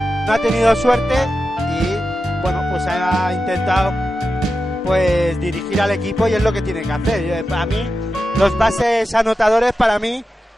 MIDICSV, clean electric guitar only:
0, 0, Header, 1, 2, 480
1, 0, Start_track
1, 0, Key_signature, 2, "major"
1, 0, Tempo, 655738
1, 1798, Time_signature, 4, 2, 24, 8
1, 6456, End_track
2, 0, Start_track
2, 0, Title_t, "Clean electric guitar"
2, 0, Program_c, 0, 27
2, 0, Note_on_c, 0, 43, 75
2, 0, Note_on_c, 0, 50, 82
2, 165, Note_off_c, 0, 50, 0
2, 166, Note_off_c, 0, 43, 0
2, 192, Note_on_c, 0, 43, 65
2, 200, Note_on_c, 0, 50, 71
2, 337, Note_off_c, 0, 43, 0
2, 340, Note_off_c, 0, 50, 0
2, 345, Note_on_c, 0, 43, 78
2, 349, Note_on_c, 0, 52, 92
2, 641, Note_off_c, 0, 43, 0
2, 643, Note_off_c, 0, 52, 0
2, 675, Note_on_c, 0, 43, 70
2, 676, Note_on_c, 0, 52, 82
2, 818, Note_off_c, 0, 43, 0
2, 819, Note_off_c, 0, 52, 0
2, 827, Note_on_c, 0, 43, 77
2, 835, Note_on_c, 0, 50, 82
2, 1122, Note_off_c, 0, 43, 0
2, 1126, Note_off_c, 0, 50, 0
2, 1157, Note_on_c, 0, 43, 64
2, 1162, Note_on_c, 0, 50, 80
2, 1300, Note_off_c, 0, 43, 0
2, 1303, Note_off_c, 0, 50, 0
2, 1318, Note_on_c, 0, 43, 71
2, 1322, Note_on_c, 0, 52, 93
2, 1608, Note_off_c, 0, 43, 0
2, 1611, Note_off_c, 0, 52, 0
2, 1640, Note_on_c, 0, 43, 69
2, 1645, Note_on_c, 0, 52, 73
2, 1782, Note_off_c, 0, 43, 0
2, 1785, Note_off_c, 0, 52, 0
2, 1807, Note_on_c, 0, 50, 76
2, 1811, Note_on_c, 0, 57, 82
2, 2093, Note_off_c, 0, 50, 0
2, 2095, Note_off_c, 0, 57, 0
2, 2129, Note_on_c, 0, 57, 74
2, 2130, Note_on_c, 0, 50, 63
2, 2267, Note_off_c, 0, 50, 0
2, 2267, Note_off_c, 0, 57, 0
2, 2277, Note_on_c, 0, 50, 75
2, 2283, Note_on_c, 0, 59, 81
2, 2569, Note_off_c, 0, 50, 0
2, 2572, Note_off_c, 0, 59, 0
2, 2598, Note_on_c, 0, 50, 68
2, 2598, Note_on_c, 0, 59, 77
2, 2741, Note_off_c, 0, 59, 0
2, 2742, Note_off_c, 0, 50, 0
2, 2764, Note_on_c, 0, 50, 76
2, 2768, Note_on_c, 0, 57, 82
2, 3052, Note_off_c, 0, 50, 0
2, 3054, Note_off_c, 0, 57, 0
2, 3084, Note_on_c, 0, 50, 74
2, 3089, Note_on_c, 0, 57, 75
2, 3225, Note_off_c, 0, 50, 0
2, 3228, Note_off_c, 0, 57, 0
2, 3243, Note_on_c, 0, 50, 70
2, 3249, Note_on_c, 0, 59, 85
2, 3532, Note_off_c, 0, 50, 0
2, 3535, Note_off_c, 0, 59, 0
2, 3555, Note_on_c, 0, 50, 63
2, 3557, Note_on_c, 0, 59, 71
2, 3701, Note_off_c, 0, 50, 0
2, 3701, Note_off_c, 0, 59, 0
2, 3711, Note_on_c, 0, 50, 69
2, 3716, Note_on_c, 0, 57, 85
2, 4005, Note_off_c, 0, 50, 0
2, 4008, Note_off_c, 0, 57, 0
2, 4043, Note_on_c, 0, 50, 66
2, 4043, Note_on_c, 0, 57, 69
2, 4182, Note_off_c, 0, 50, 0
2, 4184, Note_off_c, 0, 57, 0
2, 4191, Note_on_c, 0, 50, 79
2, 4195, Note_on_c, 0, 59, 83
2, 4485, Note_off_c, 0, 50, 0
2, 4487, Note_off_c, 0, 59, 0
2, 4513, Note_on_c, 0, 50, 69
2, 4521, Note_on_c, 0, 59, 83
2, 4659, Note_off_c, 0, 50, 0
2, 4663, Note_off_c, 0, 59, 0
2, 4674, Note_on_c, 0, 50, 80
2, 4677, Note_on_c, 0, 57, 93
2, 4967, Note_off_c, 0, 50, 0
2, 4968, Note_off_c, 0, 57, 0
2, 4994, Note_on_c, 0, 50, 77
2, 4996, Note_on_c, 0, 57, 77
2, 5139, Note_off_c, 0, 50, 0
2, 5140, Note_off_c, 0, 57, 0
2, 5149, Note_on_c, 0, 50, 79
2, 5154, Note_on_c, 0, 59, 77
2, 5444, Note_off_c, 0, 50, 0
2, 5446, Note_off_c, 0, 59, 0
2, 5473, Note_on_c, 0, 50, 66
2, 5477, Note_on_c, 0, 59, 68
2, 5618, Note_off_c, 0, 50, 0
2, 5620, Note_off_c, 0, 59, 0
2, 5639, Note_on_c, 0, 45, 82
2, 5642, Note_on_c, 0, 52, 87
2, 5928, Note_off_c, 0, 45, 0
2, 5929, Note_off_c, 0, 52, 0
2, 5952, Note_on_c, 0, 45, 62
2, 5956, Note_on_c, 0, 52, 61
2, 6097, Note_off_c, 0, 45, 0
2, 6099, Note_off_c, 0, 52, 0
2, 6105, Note_on_c, 0, 45, 76
2, 6114, Note_on_c, 0, 54, 86
2, 6400, Note_off_c, 0, 45, 0
2, 6404, Note_off_c, 0, 54, 0
2, 6427, Note_on_c, 0, 45, 72
2, 6430, Note_on_c, 0, 54, 84
2, 6456, Note_off_c, 0, 45, 0
2, 6456, Note_off_c, 0, 54, 0
2, 6456, End_track
0, 0, End_of_file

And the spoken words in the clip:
no ha tenido suerte y bueno, pues ha intentado pues dirigir al equipo y es lo que tiene que hacer. Eh, Para mí, los bases anotadores para mí